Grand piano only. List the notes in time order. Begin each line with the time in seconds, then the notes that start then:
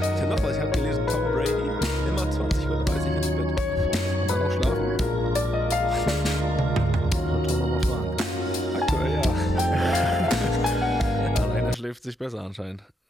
Already playing: F3 F#3 C#4 F#5
0.02 D#5
0.37 C#5
0.72 G#3 D#4 F4 C#5
1.07 B4
1.26 A#4
1.44 G#4
1.79 A#4
2.86 F#3 C#4 F4
3.57 C#5
4.29 B4
4.65 F#3 C#4 F4 A#4
5.00 G#3 D4 F4 A#4
5.35 D5
5.53 D#5
5.72 F5
6.06 G#3 D4 F4 D5
7.12 F#3 C#4 F4
8.18 F#3 C#4 F4
8.81 G#5
8.88 A5
9.24 G3 A3 D#4
9.58 G5
9.88 E5
9.93 F5
10.23 E5
10.28 G#3 B3 D4 F5
10.64 G#5
10.81 F#5
11.00 F5
11.35 F#3 A#3 D#4 D#5